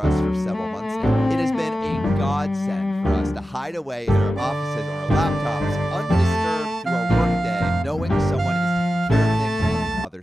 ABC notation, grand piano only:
X:1
M:4/4
L:1/16
Q:1/4=120
K:Gm
V:1 name="Grand piano" clef=bass
[D,,D,^F,CDA]2 z6 [A,,,A,,F,CDA]2 z4 z/2 =E,,/2 =F,,/2 ^F,,/2 | [G,,,G,,F,B,DG]2 z6 [D,,D,F,B,DG]2 z6 | [G,,,G,,G,B,DA]2 z6 [G,,,G,,E,CDG]2 z2 [G,,,G,,]2 z2 | [F,,F,A,CG]2 z6 [B,,,B,,D,B,CF]2 z2 [F,,,F,,]2 z/2 =E,,/2 F,,/2 ^F,,/2 |
[G,,,G,,D,G,B,G]2 z6 [A,,,A,,^C,=E,A,=E]2 z2 [=E,,,=E,,]2 z/2 =B,,,/2 =C,,/2 z/2 |]